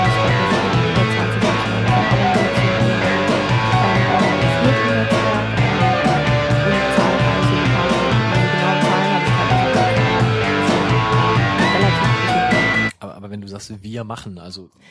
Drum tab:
CC |x-x-x-x-x-x-x-x-|x-x-x-x-x-x-x-x-|x-x-x-x-x-x-x-x-|x-x-x-x-x-x-x-x-|
SD |----o-------o---|----o-------o--o|----o-------o---|----o-------o---|
BD |o-o---o-o-------|o-o---o-o-----o-|o-o---o-o-------|o-o---o-o-----o-|

CC |x-x-x-x-x-x-x-x-|x-x-x-x-x-x-x-x-|x-x-x-x-x-x-x-x-|
SD |----o-------o---|----o-------o---|----o-------o---|
BD |o-o---o-o-------|o-o---o-o-----o-|o-o---o-o-------|